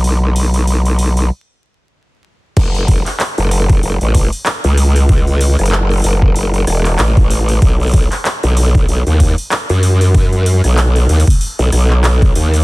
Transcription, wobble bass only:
X:1
M:4/4
L:1/16
Q:"Swing 16ths" 1/4=95
K:F#dor
V:1 name="Wobble bass" clef=bass
B,,,8 z8 | F,,,3 z2 F,,,3 F,,, A,,,2 z2 C,,3- | C,,3 F,,,3 F,,,4 E,,,2 A,,,4 | B,,,3 z2 B,,,3 B,,, D,,2 z2 F,,3- |
F,,3 B,,,3 D,, z2 B,,, B,,,4 D,,2 |]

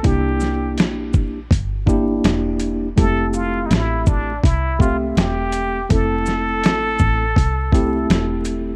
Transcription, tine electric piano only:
X:1
M:4/4
L:1/8
Q:"Swing 16ths" 1/4=82
K:F
V:1 name="Tine electric piano"
[B,DEG]4 z [B,DEG]3 | [_A,=A,CEG]4 z [A,CGe]3 | [A,CEA]4 z [A,CEG]3 |]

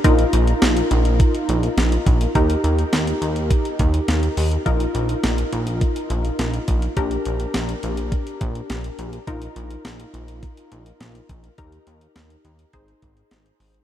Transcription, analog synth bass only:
X:1
M:4/4
L:1/16
Q:1/4=104
K:Bbmix
V:1 name="Analog synth bass" clef=bass
B,,,2 B,,,2 B,,,2 B,,,3 z B,,,2 B,,,2 B,,,2 | E,,2 E,,2 E,,2 E,,3 z E,,2 E,,2 E,,2 | B,,,2 B,,,2 B,,,2 B,,,3 z B,,,2 B,,,2 B,,,2 | B,,,2 B,,,2 B,,,2 B,,,3 z B,,,2 B,,,2 B,,,2 |
B,,,2 B,,,2 B,,,2 B,,,3 z B,,,2 B,,,2 B,,,2 | E,,2 E,,2 E,,2 E,,2 A,,,2 A,,,2 A,,,2 A,,,2 |]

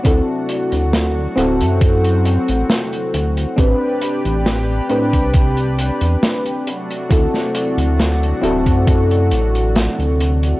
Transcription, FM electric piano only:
X:1
M:4/4
L:1/8
Q:1/4=68
K:Dmix
V:1 name="FM electric piano"
[CEFA]3 [CEFA]4- [CEFA] | [CDGB]3 [CDGB] z4 | [CEFA]3 [CEFA]4- [CEFA] |]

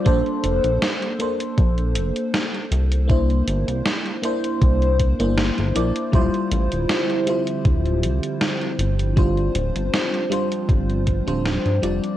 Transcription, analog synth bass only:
X:1
M:4/4
L:1/16
Q:"Swing 16ths" 1/4=79
K:Dm
V:1 name="Analog synth bass" clef=bass
B,,, z F,,, B,,, z4 B,,,2 F,,, z3 C,,2- | C,,2 G,,, C,, z4 C,,3 G,,,2 G,,, B,,, z | D,,, z A,,, D,,, z4 D,,,2 C,, z3 G,,,2- | G,,,2 D,,, G,,, z4 G,,,3 D,,,2 G,, F,,, z |]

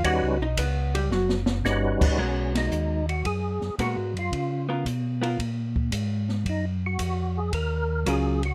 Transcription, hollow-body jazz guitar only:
X:1
M:4/4
L:1/8
Q:"Swing" 1/4=112
K:G#m
V:1 name="Hollow-body jazz guitar"
[Ff] [Dd] [B,B] [=G,=G] [F,F] z3 | [G,B,FA]3 z3 [G,B,FA] z | z [B,^EA] z [B,EA] z4 | z6 [F,C^EA] z |]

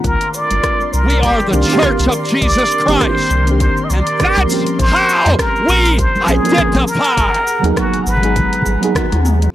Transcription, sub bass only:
X:1
M:4/4
L:1/16
Q:"Swing 16ths" 1/4=101
K:Ab
V:1 name="Sub bass" clef=bass
C,, z2 G,,, z2 C,,3 z C,, z2 C,, z2 | C,, z2 G,,, z2 C,,3 z C,, z2 C,, z2 | B,,, z2 F,, z2 B,,,3 z B,,, z2 B,,, z2 | A,,, z2 E,, z2 A,,,3 z A,,, z2 E,,3 |]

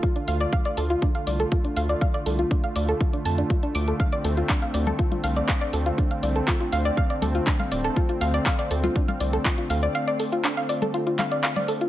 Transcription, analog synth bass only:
X:1
M:4/4
L:1/8
Q:1/4=121
K:Dm
V:1 name="Analog synth bass" clef=bass
z D,, z D,, z C,, z D,, | z C,, z D,, z F,, z D,, | z D,, z D,, z C,, z D,, | z C,, z D,, z D,, z D,,, |
z D,, z D,, z C,, z D,, | z8 |]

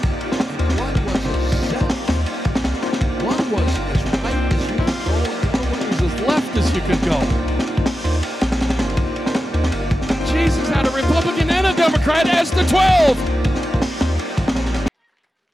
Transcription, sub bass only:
X:1
M:4/4
L:1/8
Q:"Swing 16ths" 1/4=161
K:Cm
V:1 name="Sub bass" clef=bass
C,, z2 E,, G,,,3 C,, | C,, z2 E,, z B,,, C,, z | C,, z2 E,, G,,,3 C,, | C,, z2 E,, z B,,, C,, z |
C,, z2 E,, G,,,3 C,, | C,, z2 E,, z B,,,2 G,,, | C,, z2 E,, G,,,3 C,, | C,, z2 E,, z B,,, C,, z |
C,, z2 E,, G,,,3 C,, | C,, z2 E,, z B,,,2 G,,, |]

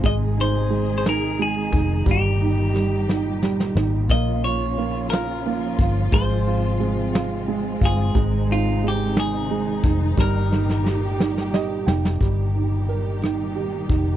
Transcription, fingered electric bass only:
X:1
M:6/8
L:1/8
Q:3/8=59
K:Ebmix
V:1 name="Fingered electric bass" clef=bass
A,,,4- A,,, F,,, | G,,,4- G,,, A,,, | B,,,4- B,,, G,,, | A,,,4- A,,, G,,, |
A,,,4- A,,, F,,, | G,,,4- G,,, F,,, | G,,,4- G,,, F,,, |]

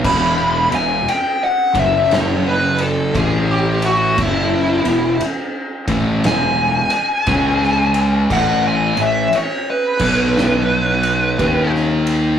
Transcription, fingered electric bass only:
X:1
M:4/4
L:1/8
Q:"Swing" 1/4=58
K:E
V:1 name="Fingered electric bass" clef=bass
E,,, E,,, z F,,,3 A,,,2 | F,,, E,,, z A,,, E,,, z C,,2 | A,,, A,,, z B,,,3 D,,2 |]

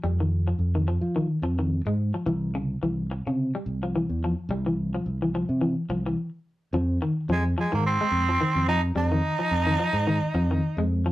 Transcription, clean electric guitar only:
X:1
M:4/4
L:1/16
Q:"Swing 16ths" 1/4=108
K:Fm
V:1 name="Clean electric guitar" clef=bass
G, E,2 F,2 E, F,2 E,2 F, E,2 A,2 F, | =E,2 D,2 E,2 z D,2 G,2 F, E,2 F,2 | G, =E,2 F,2 E, F,2 E,2 F, E,2 z3 | F,2 E,2 F,2 F, E,2 A,2 F, E,2 F,2 |
G, E,2 F,2 E, F,2 E,2 F, E,2 A,2 F, |]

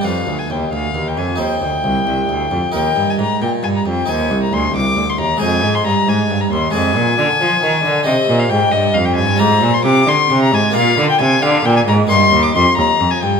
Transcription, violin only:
X:1
M:12/8
L:1/16
Q:3/8=89
K:Cm
V:1 name="Violin"
f3 a g2 f3 g a2 g12 | g3 a b2 g2 a b g2 a3 b c'2 d'3 c' b2 | a3 c' b2 a3 b c'2 a12 | e3 f g2 e2 f g a2 b3 c' d'2 c'3 b a2 |
f3 g a2 f2 g a b2 c'3 d' c'2 b3 a g2 |]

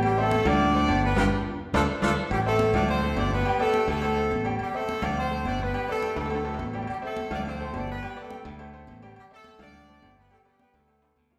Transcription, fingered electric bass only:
X:1
M:4/4
L:1/8
Q:1/4=210
K:Ddor
V:1 name="Fingered electric bass" clef=bass
A,,,3 D,,3 G,,,2 | G,,, z3 D,, z D,, z | A,,,3 D,,3 G,,,2 | z3 D,,3 A,,,2 |
z3 D,,3 G,,,2 | z3 D,,3 A,,,2 | z3 D,,3 G,,,2 | z3 D,,3 A,,,2 |
z3 D,,3 G,,,2 | z3 D,,3 D,,2 |]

